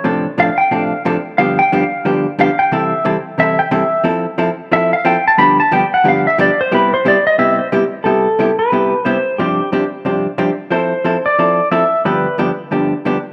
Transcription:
X:1
M:4/4
L:1/16
Q:"Swing" 1/4=180
K:C
V:1 name="Pedal steel guitar"
z4 f2 g2 f4 z4 | f2 g2 f4 z4 f2 g2 | e4 z4 e2 g2 e4 | z8 e2 f2 g2 a2 |
b2 a2 g2 ^f2 =f2 e2 d2 c2 | B2 c2 d2 _e2 =e2 c2 z4 | A6 B6 c4 | G4 z12 |
c6 d6 e4 | B4 z12 |]
V:2 name="Hollow-body jazz guitar"
[A,,C,F,CDA]2 z2 [A,,C,F,CDA] z3 [A,,C,F,CDA]2 z2 [A,,C,F,CDA] z3 | [G,,D,F,B,DG]2 z2 [G,,D,F,B,DG] z3 [G,,D,F,B,DG]2 z2 [G,,D,F,B,DG] z3 | [C,E,G,CEA]2 z2 [C,E,G,CEA] z3 [C,E,G,CEA]2 z2 [C,E,G,CEA] z3 | [F,CEA]2 z2 [F,CEA] z3 [F,CEA]2 z2 [F,CEA] z3 |
[G,,D,F,B,DG]2 z2 [G,,D,F,B,DG] z3 [G,,D,F,B,DG]2 z2 [G,,D,F,B,DG] z3 | [C,G,B,EG]2 z2 [C,G,B,EG] z3 [C,G,B,EG]2 z2 [C,G,B,EG] z3 | [C,G,B,EG]2 z2 [C,G,B,EG] z3 [C,G,B,EG]2 z2 [C,G,B,EG] z3 | [G,,C,F,CDG]2 z2 [G,,C,F,CDG] z3 [G,,C,F,CDG]2 z2 [G,,C,F,CDG] z3 |
[F,CEA]2 z2 [F,CEA] z3 [F,CEA]2 z2 [F,CEA] z3 | [G,,D,F,B,DG]2 z2 [G,,D,F,B,DG] z3 [G,,D,F,B,DG]2 z2 [G,,D,F,B,DG] z3 |]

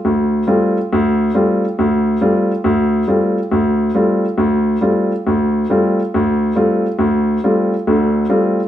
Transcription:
X:1
M:4/4
L:1/8
Q:"Swing" 1/4=138
K:Cmix
V:1 name="Grand piano"
D,,2 [G,A,CF] z D,,2 [G,A,CF] z | D,,2 [G,A,CF] z D,,2 [G,A,CF] z | D,,2 [G,A,CF] z D,,2 [G,A,CF] z | D,,2 [G,A,CF] z D,,2 [G,A,CF] z |
D,,2 [G,A,CF] z [D,,D,]2 [G,A,CF] z |]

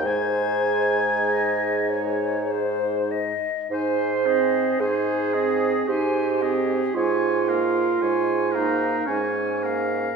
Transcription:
X:1
M:3/4
L:1/16
Q:1/4=55
K:Ab
V:1 name="Flute"
c4 e2 d2 c2 e2 | a2 e2 a2 e2 a2 e2 | a2 f2 a2 f2 a2 f2 |]
V:2 name="Oboe"
a8 z4 | c2 A2 c2 A2 c2 A2 | d2 B2 d2 B2 d2 B2 |]
V:3 name="Clarinet"
E8- E2 z2 | c4 A4 G4 | F6 E2 D3 z |]
V:4 name="French horn"
A,8- A,2 z2 | E2 C2 E2 C2 E2 C2 | A,2 B,2 A,2 B,2 A,2 B,2 |]
V:5 name="Bassoon" clef=bass
A,,8- A,,2 z2 | A,,4 A,,4 A,,4 | A,,4 A,,4 A,,4 |]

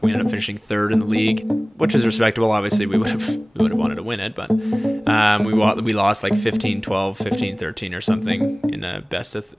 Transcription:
X:1
M:4/4
L:1/16
Q:1/4=134
K:Dlyd
V:1 name="Nylon-string guitar"
A, B, B,2 z4 A,2 B, A,2 D2 z | G, A, A,2 z4 G,2 A, B,2 D2 z | A, B, B,2 z4 A,2 B, C2 D2 z | G, A, A,2 z4 G,2 A, B,2 z3 |
z B, B,2 z4 A,2 B, C2 D2 z |]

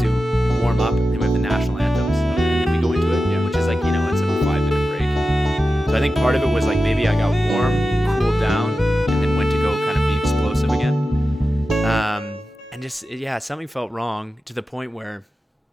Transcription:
X:1
M:4/4
L:1/16
Q:"Swing 16ths" 1/4=103
K:D
V:1 name="Alto saxophone"
A8 z2 E2 D2 E2 | F2 G2 A4 B2 G2 A4 | A2 F4 G2 A2 E6 | D2 F4- F G A4 B2 A2- |
A12- A2 z2 | c2 z12 z2 |]
V:2 name="FM electric piano"
[B,DFA]2 z [B,DFA] z [B,DFA]2 z [B,DFA] z [B,DFA]2 z [B,DFA]2 z | [B,EFG]2 z [B,EFG] z [B,EFG]2 z [B,EFG] z [B,EFG]2 z [B,EFG] [DEFA]2- | [DEFA]2 z [DEFA] z [DEFA]2 z [DEFA] z [DEFA]2 z [DEFA]2 z | [DEGA]2 z [G,DEB]4 z3 [DEGA]4 [B,DFA]2- |
[B,DFA]4 z2 [B,DFA]2 z [B,DFA]4 z3 | [A,CEA]2 z12 z2 |]
V:3 name="FM electric piano" clef=bass
B,,4 z12 | E,6 z8 D,2- | D,4 z12 | A,,6 z8 D,2- |
D,4 z12 | A,,,2 z12 z2 |]
V:4 name="Fingered electric bass" clef=bass
B,,,2 B,,,2 B,,,2 B,,,2 B,,,2 B,,,2 B,,,2 D,,2 | E,,2 E,,2 E,,2 G,,2 E,,2 E,,2 G,,2 D,,2- | D,,2 D,,2 D,,2 D,,2 D,,2 D,,2 D,,2 G,,,2 | A,,,4 A,,,2 A,,,2 A,,,2 A,,2 A,,,2 D,,2- |
D,,4 D,,2 D,,2 D,,2 D,2 D,,2 D,,2 | A,,,2 z12 z2 |]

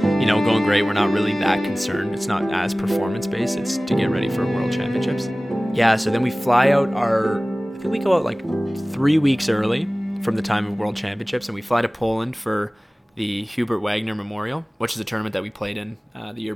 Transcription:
X:1
M:4/4
L:1/16
Q:1/4=53
K:G
V:1 name="Felt piano"
[G,EB]2 [G,EA]2 [G,EF]2 [G,EB]2 [G,EG]2 [G,EG]2 [G,EB]2 [G,Ed]2 | [C,G,A]2 [C,G,A]2 [C,G,A]2 [G,CA]2 [G,CA]2 [G,CA]2 [G,CA]2 [G,CA]2 | [E,B,G]16 |]
V:2 name="Felt piano" clef=bass
[G,,D,]16 | [A,,E,]16 | G,,16 |]
V:3 name="Cello"
D4 D3 B, G,6 B, C | B,6 A,2 G,6 z2 | G,16 |]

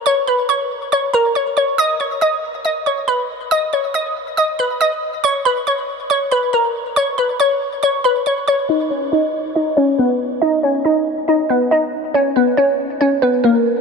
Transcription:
X:1
M:4/4
L:1/8
Q:1/4=139
K:B
V:1 name="Synth pluck"
[cc'] [Bb] [cc']2 [cc'] [Aa] [cc'] [cc'] | [dd'] [cc'] [dd']2 [dd'] [cc'] [Bb]2 | [dd'] [cc'] [dd']2 [dd'] [Bb] [dd']2 | [cc'] [Bb] [cc']2 [cc'] [Bb] [Aa]2 |
[cc'] [Bb] [cc']2 [cc'] [Bb] [cc'] [cc'] | [Dd] [Cc] [Dd]2 [Dd] [Cc] [B,B]2 | [Dd] [Cc] [Dd]2 [Dd] [B,B] [Dd]2 | [Cc] [B,B] [Cc]2 [Cc] [B,B] [A,A]2 |]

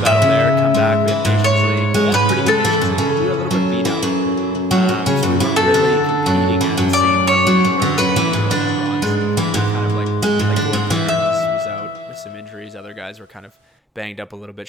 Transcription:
X:1
M:4/4
L:1/16
Q:1/4=87
K:Emix
V:1 name="Mandolin"
e8 c4 B2 A2- | A8- A2 z6 | A8 d2 c4 B2- | B6 z8 z2 |
e16 |]
V:2 name="Twelve-string acoustic guitar" clef=bass
G,, C,3 G,,2 E, G,,4 G, G,, C, G,, E, | F,, C,3 F,,2 E, F,,4 F, F,, C, F,, E, | F,, D,3 F,,2 E, F,,4 F, F,, D, F,, E, | G,, D,3 G,,2 E, G,,4 G, G,, D, G,, E, |
z16 |]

